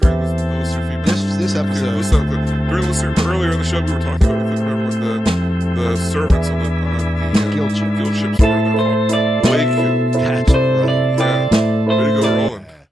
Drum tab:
HH |xxxxxxxxxxxx|xxxxxxxxxxxx|x-xx-xx-xx-x|
SD |---o----oo--|---o-----o--|---o-----o-o|
BD |o-----o-----|o-----o-----|o-----o-----|